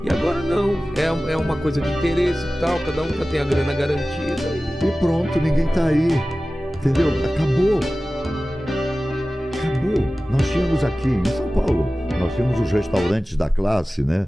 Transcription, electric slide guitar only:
0, 0, Header, 1, 2, 480
1, 0, Start_track
1, 0, Tempo, 857143
1, 58, Time_signature, 4, 2, 24, 8
1, 7344, End_track
2, 0, Start_track
2, 0, Title_t, "Electric slide guitar"
2, 0, Program_c, 0, 29
2, 73, Note_on_c, 0, 67, 76
2, 381, Note_off_c, 0, 67, 0
2, 381, Note_on_c, 0, 66, 76
2, 523, Note_off_c, 0, 66, 0
2, 551, Note_on_c, 0, 69, 74
2, 1030, Note_off_c, 0, 69, 0
2, 1032, Note_on_c, 0, 67, 77
2, 1267, Note_on_c, 0, 71, 87
2, 1272, Note_off_c, 0, 67, 0
2, 1542, Note_on_c, 0, 72, 65
2, 1547, Note_off_c, 0, 71, 0
2, 1589, Note_off_c, 0, 72, 0
2, 1596, Note_on_c, 0, 71, 64
2, 1641, Note_off_c, 0, 71, 0
2, 1645, Note_on_c, 0, 69, 68
2, 1691, Note_off_c, 0, 69, 0
2, 1697, Note_on_c, 0, 71, 71
2, 1743, Note_off_c, 0, 71, 0
2, 1752, Note_on_c, 0, 69, 84
2, 1985, Note_on_c, 0, 71, 81
2, 1992, Note_off_c, 0, 69, 0
2, 2224, Note_off_c, 0, 71, 0
2, 2226, Note_on_c, 0, 72, 84
2, 2459, Note_off_c, 0, 72, 0
2, 2461, Note_on_c, 0, 74, 86
2, 3637, Note_off_c, 0, 74, 0
2, 3901, Note_on_c, 0, 67, 100
2, 4135, Note_off_c, 0, 67, 0
2, 4141, Note_on_c, 0, 67, 80
2, 4377, Note_off_c, 0, 67, 0
2, 4379, Note_on_c, 0, 69, 101
2, 4857, Note_off_c, 0, 69, 0
2, 4859, Note_on_c, 0, 67, 90
2, 5818, Note_off_c, 0, 67, 0
2, 5825, Note_on_c, 0, 67, 77
2, 7267, Note_on_c, 0, 71, 70
2, 7344, Note_off_c, 0, 67, 0
2, 7344, Note_off_c, 0, 71, 0
2, 7344, End_track
0, 0, End_of_file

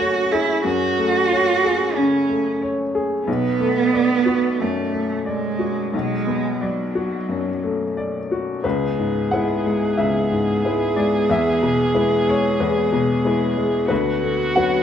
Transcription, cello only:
0, 0, Header, 1, 2, 480
1, 0, Start_track
1, 0, Tempo, 657895
1, 472, Time_signature, 4, 2, 24, 8
1, 3834, Tempo, 677966
1, 6714, Tempo, 655738
1, 10745, End_track
2, 0, Start_track
2, 0, Title_t, "Cello"
2, 0, Program_c, 0, 42
2, 0, Note_on_c, 0, 66, 77
2, 230, Note_on_c, 0, 64, 72
2, 241, Note_off_c, 0, 66, 0
2, 462, Note_off_c, 0, 64, 0
2, 466, Note_on_c, 0, 66, 90
2, 1427, Note_on_c, 0, 61, 66
2, 1438, Note_off_c, 0, 66, 0
2, 1907, Note_off_c, 0, 61, 0
2, 2380, Note_on_c, 0, 59, 89
2, 3351, Note_on_c, 0, 57, 65
2, 3361, Note_off_c, 0, 59, 0
2, 3830, Note_off_c, 0, 57, 0
2, 3834, Note_on_c, 0, 56, 58
2, 4305, Note_off_c, 0, 56, 0
2, 4323, Note_on_c, 0, 56, 66
2, 4795, Note_on_c, 0, 54, 50
2, 4805, Note_off_c, 0, 56, 0
2, 5751, Note_off_c, 0, 54, 0
2, 6227, Note_on_c, 0, 59, 49
2, 10034, Note_off_c, 0, 59, 0
2, 10056, Note_on_c, 0, 59, 59
2, 10745, Note_off_c, 0, 59, 0
2, 10745, End_track
0, 0, End_of_file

